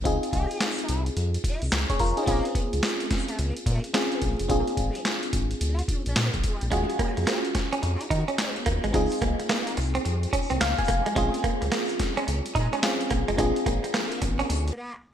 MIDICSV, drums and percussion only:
0, 0, Header, 1, 2, 480
1, 0, Start_track
1, 0, Key_signature, -5, "minor"
1, 0, Tempo, 555556
1, 44, Time_signature, 4, 2, 24, 8
1, 12729, End_track
2, 0, Start_track
2, 0, Title_t, "Drums"
2, 45, Note_on_c, 9, 36, 110
2, 46, Note_on_c, 9, 42, 76
2, 132, Note_off_c, 9, 36, 0
2, 132, Note_off_c, 9, 42, 0
2, 200, Note_on_c, 9, 42, 52
2, 284, Note_on_c, 9, 36, 92
2, 286, Note_off_c, 9, 42, 0
2, 286, Note_on_c, 9, 42, 73
2, 370, Note_off_c, 9, 36, 0
2, 372, Note_off_c, 9, 42, 0
2, 440, Note_on_c, 9, 42, 49
2, 523, Note_on_c, 9, 38, 106
2, 525, Note_off_c, 9, 42, 0
2, 525, Note_on_c, 9, 42, 79
2, 528, Note_on_c, 9, 39, 82
2, 609, Note_off_c, 9, 38, 0
2, 611, Note_off_c, 9, 42, 0
2, 615, Note_off_c, 9, 39, 0
2, 677, Note_on_c, 9, 42, 53
2, 764, Note_off_c, 9, 42, 0
2, 764, Note_on_c, 9, 42, 82
2, 851, Note_off_c, 9, 42, 0
2, 918, Note_on_c, 9, 42, 49
2, 1005, Note_off_c, 9, 42, 0
2, 1008, Note_on_c, 9, 42, 83
2, 1094, Note_off_c, 9, 42, 0
2, 1161, Note_on_c, 9, 42, 55
2, 1244, Note_on_c, 9, 36, 96
2, 1248, Note_off_c, 9, 42, 0
2, 1248, Note_on_c, 9, 42, 71
2, 1330, Note_off_c, 9, 36, 0
2, 1334, Note_off_c, 9, 42, 0
2, 1397, Note_on_c, 9, 42, 49
2, 1483, Note_off_c, 9, 42, 0
2, 1485, Note_on_c, 9, 42, 87
2, 1486, Note_on_c, 9, 38, 117
2, 1491, Note_on_c, 9, 39, 91
2, 1572, Note_off_c, 9, 38, 0
2, 1572, Note_off_c, 9, 42, 0
2, 1577, Note_off_c, 9, 39, 0
2, 1638, Note_on_c, 9, 42, 47
2, 1639, Note_on_c, 9, 36, 90
2, 1723, Note_off_c, 9, 42, 0
2, 1723, Note_on_c, 9, 42, 66
2, 1726, Note_off_c, 9, 36, 0
2, 1727, Note_on_c, 9, 36, 83
2, 1810, Note_off_c, 9, 42, 0
2, 1813, Note_off_c, 9, 36, 0
2, 1876, Note_on_c, 9, 42, 49
2, 1963, Note_off_c, 9, 42, 0
2, 1965, Note_on_c, 9, 36, 114
2, 1965, Note_on_c, 9, 42, 74
2, 2051, Note_off_c, 9, 36, 0
2, 2051, Note_off_c, 9, 42, 0
2, 2119, Note_on_c, 9, 42, 50
2, 2203, Note_on_c, 9, 36, 92
2, 2205, Note_off_c, 9, 42, 0
2, 2206, Note_on_c, 9, 42, 73
2, 2290, Note_off_c, 9, 36, 0
2, 2292, Note_off_c, 9, 42, 0
2, 2359, Note_on_c, 9, 42, 52
2, 2443, Note_on_c, 9, 38, 107
2, 2445, Note_off_c, 9, 42, 0
2, 2445, Note_on_c, 9, 42, 73
2, 2449, Note_on_c, 9, 39, 80
2, 2530, Note_off_c, 9, 38, 0
2, 2531, Note_off_c, 9, 42, 0
2, 2535, Note_off_c, 9, 39, 0
2, 2595, Note_on_c, 9, 42, 50
2, 2682, Note_off_c, 9, 42, 0
2, 2683, Note_on_c, 9, 42, 89
2, 2684, Note_on_c, 9, 38, 65
2, 2686, Note_on_c, 9, 36, 93
2, 2770, Note_off_c, 9, 42, 0
2, 2771, Note_off_c, 9, 38, 0
2, 2772, Note_off_c, 9, 36, 0
2, 2837, Note_on_c, 9, 42, 52
2, 2924, Note_off_c, 9, 42, 0
2, 2926, Note_on_c, 9, 42, 90
2, 3012, Note_off_c, 9, 42, 0
2, 3080, Note_on_c, 9, 42, 54
2, 3164, Note_on_c, 9, 36, 93
2, 3166, Note_off_c, 9, 42, 0
2, 3166, Note_on_c, 9, 42, 72
2, 3250, Note_off_c, 9, 36, 0
2, 3253, Note_off_c, 9, 42, 0
2, 3318, Note_on_c, 9, 42, 50
2, 3404, Note_off_c, 9, 42, 0
2, 3405, Note_on_c, 9, 38, 113
2, 3405, Note_on_c, 9, 42, 83
2, 3411, Note_on_c, 9, 39, 90
2, 3491, Note_off_c, 9, 42, 0
2, 3492, Note_off_c, 9, 38, 0
2, 3497, Note_off_c, 9, 39, 0
2, 3558, Note_on_c, 9, 42, 44
2, 3642, Note_off_c, 9, 42, 0
2, 3642, Note_on_c, 9, 42, 67
2, 3646, Note_on_c, 9, 36, 77
2, 3729, Note_off_c, 9, 42, 0
2, 3733, Note_off_c, 9, 36, 0
2, 3797, Note_on_c, 9, 42, 54
2, 3883, Note_off_c, 9, 42, 0
2, 3885, Note_on_c, 9, 36, 110
2, 3885, Note_on_c, 9, 42, 74
2, 3971, Note_off_c, 9, 36, 0
2, 3971, Note_off_c, 9, 42, 0
2, 4039, Note_on_c, 9, 42, 50
2, 4123, Note_on_c, 9, 36, 87
2, 4124, Note_off_c, 9, 42, 0
2, 4124, Note_on_c, 9, 42, 71
2, 4209, Note_off_c, 9, 36, 0
2, 4211, Note_off_c, 9, 42, 0
2, 4278, Note_on_c, 9, 42, 51
2, 4363, Note_on_c, 9, 38, 104
2, 4364, Note_off_c, 9, 42, 0
2, 4365, Note_on_c, 9, 42, 72
2, 4369, Note_on_c, 9, 39, 83
2, 4450, Note_off_c, 9, 38, 0
2, 4451, Note_off_c, 9, 42, 0
2, 4455, Note_off_c, 9, 39, 0
2, 4518, Note_on_c, 9, 42, 52
2, 4604, Note_off_c, 9, 42, 0
2, 4605, Note_on_c, 9, 42, 84
2, 4606, Note_on_c, 9, 36, 90
2, 4691, Note_off_c, 9, 42, 0
2, 4692, Note_off_c, 9, 36, 0
2, 4758, Note_on_c, 9, 42, 51
2, 4844, Note_off_c, 9, 42, 0
2, 4847, Note_on_c, 9, 42, 82
2, 4933, Note_off_c, 9, 42, 0
2, 5000, Note_on_c, 9, 42, 59
2, 5083, Note_on_c, 9, 36, 88
2, 5085, Note_off_c, 9, 42, 0
2, 5085, Note_on_c, 9, 42, 71
2, 5169, Note_off_c, 9, 36, 0
2, 5172, Note_off_c, 9, 42, 0
2, 5236, Note_on_c, 9, 42, 48
2, 5321, Note_off_c, 9, 42, 0
2, 5321, Note_on_c, 9, 42, 83
2, 5322, Note_on_c, 9, 38, 118
2, 5327, Note_on_c, 9, 39, 97
2, 5408, Note_off_c, 9, 38, 0
2, 5408, Note_off_c, 9, 42, 0
2, 5414, Note_off_c, 9, 39, 0
2, 5475, Note_on_c, 9, 42, 42
2, 5478, Note_on_c, 9, 36, 86
2, 5560, Note_off_c, 9, 42, 0
2, 5560, Note_on_c, 9, 42, 70
2, 5564, Note_off_c, 9, 36, 0
2, 5565, Note_on_c, 9, 36, 83
2, 5647, Note_off_c, 9, 42, 0
2, 5652, Note_off_c, 9, 36, 0
2, 5714, Note_on_c, 9, 42, 48
2, 5800, Note_off_c, 9, 42, 0
2, 5802, Note_on_c, 9, 42, 81
2, 5803, Note_on_c, 9, 36, 109
2, 5889, Note_off_c, 9, 42, 0
2, 5890, Note_off_c, 9, 36, 0
2, 5958, Note_on_c, 9, 42, 51
2, 6042, Note_on_c, 9, 36, 92
2, 6043, Note_off_c, 9, 42, 0
2, 6043, Note_on_c, 9, 42, 67
2, 6128, Note_off_c, 9, 36, 0
2, 6129, Note_off_c, 9, 42, 0
2, 6196, Note_on_c, 9, 42, 49
2, 6281, Note_on_c, 9, 38, 106
2, 6282, Note_off_c, 9, 42, 0
2, 6283, Note_on_c, 9, 42, 81
2, 6286, Note_on_c, 9, 39, 77
2, 6368, Note_off_c, 9, 38, 0
2, 6369, Note_off_c, 9, 42, 0
2, 6373, Note_off_c, 9, 39, 0
2, 6434, Note_on_c, 9, 42, 52
2, 6520, Note_off_c, 9, 42, 0
2, 6520, Note_on_c, 9, 42, 84
2, 6521, Note_on_c, 9, 38, 65
2, 6524, Note_on_c, 9, 36, 87
2, 6607, Note_off_c, 9, 42, 0
2, 6608, Note_off_c, 9, 38, 0
2, 6610, Note_off_c, 9, 36, 0
2, 6675, Note_on_c, 9, 42, 52
2, 6762, Note_off_c, 9, 42, 0
2, 6764, Note_on_c, 9, 42, 80
2, 6850, Note_off_c, 9, 42, 0
2, 6918, Note_on_c, 9, 42, 53
2, 7003, Note_on_c, 9, 36, 93
2, 7004, Note_off_c, 9, 42, 0
2, 7007, Note_on_c, 9, 42, 71
2, 7090, Note_off_c, 9, 36, 0
2, 7093, Note_off_c, 9, 42, 0
2, 7157, Note_on_c, 9, 42, 49
2, 7243, Note_off_c, 9, 42, 0
2, 7244, Note_on_c, 9, 38, 119
2, 7244, Note_on_c, 9, 42, 93
2, 7249, Note_on_c, 9, 39, 97
2, 7330, Note_off_c, 9, 38, 0
2, 7330, Note_off_c, 9, 42, 0
2, 7336, Note_off_c, 9, 39, 0
2, 7397, Note_on_c, 9, 42, 41
2, 7482, Note_off_c, 9, 42, 0
2, 7482, Note_on_c, 9, 42, 76
2, 7486, Note_on_c, 9, 36, 87
2, 7568, Note_off_c, 9, 42, 0
2, 7572, Note_off_c, 9, 36, 0
2, 7636, Note_on_c, 9, 42, 48
2, 7723, Note_off_c, 9, 42, 0
2, 7724, Note_on_c, 9, 36, 114
2, 7724, Note_on_c, 9, 42, 73
2, 7811, Note_off_c, 9, 36, 0
2, 7811, Note_off_c, 9, 42, 0
2, 7878, Note_on_c, 9, 42, 53
2, 7963, Note_on_c, 9, 36, 94
2, 7964, Note_off_c, 9, 42, 0
2, 7964, Note_on_c, 9, 42, 71
2, 8049, Note_off_c, 9, 36, 0
2, 8050, Note_off_c, 9, 42, 0
2, 8118, Note_on_c, 9, 42, 48
2, 8203, Note_on_c, 9, 38, 106
2, 8204, Note_off_c, 9, 42, 0
2, 8204, Note_on_c, 9, 42, 80
2, 8208, Note_on_c, 9, 39, 84
2, 8289, Note_off_c, 9, 38, 0
2, 8291, Note_off_c, 9, 42, 0
2, 8294, Note_off_c, 9, 39, 0
2, 8355, Note_on_c, 9, 42, 55
2, 8441, Note_off_c, 9, 42, 0
2, 8442, Note_on_c, 9, 42, 85
2, 8528, Note_off_c, 9, 42, 0
2, 8597, Note_on_c, 9, 42, 49
2, 8683, Note_off_c, 9, 42, 0
2, 8687, Note_on_c, 9, 42, 86
2, 8773, Note_off_c, 9, 42, 0
2, 8841, Note_on_c, 9, 42, 53
2, 8924, Note_on_c, 9, 36, 88
2, 8927, Note_off_c, 9, 42, 0
2, 8928, Note_on_c, 9, 42, 75
2, 9011, Note_off_c, 9, 36, 0
2, 9015, Note_off_c, 9, 42, 0
2, 9078, Note_on_c, 9, 42, 52
2, 9165, Note_off_c, 9, 42, 0
2, 9166, Note_on_c, 9, 38, 118
2, 9166, Note_on_c, 9, 42, 91
2, 9171, Note_on_c, 9, 39, 97
2, 9252, Note_off_c, 9, 38, 0
2, 9252, Note_off_c, 9, 42, 0
2, 9258, Note_off_c, 9, 39, 0
2, 9318, Note_on_c, 9, 42, 43
2, 9320, Note_on_c, 9, 36, 90
2, 9403, Note_off_c, 9, 42, 0
2, 9403, Note_on_c, 9, 42, 73
2, 9406, Note_off_c, 9, 36, 0
2, 9407, Note_on_c, 9, 36, 83
2, 9489, Note_off_c, 9, 42, 0
2, 9494, Note_off_c, 9, 36, 0
2, 9557, Note_on_c, 9, 42, 52
2, 9644, Note_off_c, 9, 42, 0
2, 9645, Note_on_c, 9, 36, 111
2, 9645, Note_on_c, 9, 42, 77
2, 9731, Note_off_c, 9, 36, 0
2, 9731, Note_off_c, 9, 42, 0
2, 9798, Note_on_c, 9, 42, 51
2, 9883, Note_on_c, 9, 36, 97
2, 9885, Note_off_c, 9, 42, 0
2, 9885, Note_on_c, 9, 42, 66
2, 9969, Note_off_c, 9, 36, 0
2, 9971, Note_off_c, 9, 42, 0
2, 10038, Note_on_c, 9, 42, 53
2, 10123, Note_on_c, 9, 38, 95
2, 10124, Note_off_c, 9, 42, 0
2, 10125, Note_on_c, 9, 42, 78
2, 10129, Note_on_c, 9, 39, 83
2, 10210, Note_off_c, 9, 38, 0
2, 10211, Note_off_c, 9, 42, 0
2, 10215, Note_off_c, 9, 39, 0
2, 10276, Note_on_c, 9, 42, 50
2, 10362, Note_off_c, 9, 42, 0
2, 10363, Note_on_c, 9, 42, 93
2, 10364, Note_on_c, 9, 38, 66
2, 10366, Note_on_c, 9, 36, 85
2, 10450, Note_off_c, 9, 38, 0
2, 10450, Note_off_c, 9, 42, 0
2, 10452, Note_off_c, 9, 36, 0
2, 10517, Note_on_c, 9, 42, 50
2, 10604, Note_off_c, 9, 42, 0
2, 10609, Note_on_c, 9, 42, 89
2, 10695, Note_off_c, 9, 42, 0
2, 10762, Note_on_c, 9, 42, 55
2, 10845, Note_on_c, 9, 36, 88
2, 10849, Note_off_c, 9, 42, 0
2, 10849, Note_on_c, 9, 42, 68
2, 10931, Note_off_c, 9, 36, 0
2, 10936, Note_off_c, 9, 42, 0
2, 10998, Note_on_c, 9, 42, 48
2, 11084, Note_off_c, 9, 42, 0
2, 11084, Note_on_c, 9, 42, 82
2, 11085, Note_on_c, 9, 38, 125
2, 11090, Note_on_c, 9, 39, 97
2, 11171, Note_off_c, 9, 38, 0
2, 11171, Note_off_c, 9, 42, 0
2, 11176, Note_off_c, 9, 39, 0
2, 11238, Note_on_c, 9, 42, 44
2, 11322, Note_off_c, 9, 42, 0
2, 11322, Note_on_c, 9, 42, 74
2, 11327, Note_on_c, 9, 36, 84
2, 11409, Note_off_c, 9, 42, 0
2, 11413, Note_off_c, 9, 36, 0
2, 11477, Note_on_c, 9, 42, 47
2, 11563, Note_off_c, 9, 42, 0
2, 11565, Note_on_c, 9, 36, 105
2, 11565, Note_on_c, 9, 42, 75
2, 11651, Note_off_c, 9, 36, 0
2, 11651, Note_off_c, 9, 42, 0
2, 11718, Note_on_c, 9, 42, 53
2, 11803, Note_on_c, 9, 36, 86
2, 11805, Note_off_c, 9, 42, 0
2, 11806, Note_on_c, 9, 42, 70
2, 11890, Note_off_c, 9, 36, 0
2, 11892, Note_off_c, 9, 42, 0
2, 11959, Note_on_c, 9, 42, 48
2, 12044, Note_on_c, 9, 38, 97
2, 12045, Note_off_c, 9, 42, 0
2, 12046, Note_on_c, 9, 42, 74
2, 12049, Note_on_c, 9, 39, 81
2, 12130, Note_off_c, 9, 38, 0
2, 12132, Note_off_c, 9, 42, 0
2, 12136, Note_off_c, 9, 39, 0
2, 12197, Note_on_c, 9, 42, 50
2, 12283, Note_off_c, 9, 42, 0
2, 12283, Note_on_c, 9, 42, 90
2, 12286, Note_on_c, 9, 36, 90
2, 12369, Note_off_c, 9, 42, 0
2, 12372, Note_off_c, 9, 36, 0
2, 12437, Note_on_c, 9, 42, 50
2, 12524, Note_off_c, 9, 42, 0
2, 12527, Note_on_c, 9, 42, 88
2, 12613, Note_off_c, 9, 42, 0
2, 12680, Note_on_c, 9, 42, 54
2, 12729, Note_off_c, 9, 42, 0
2, 12729, End_track
0, 0, End_of_file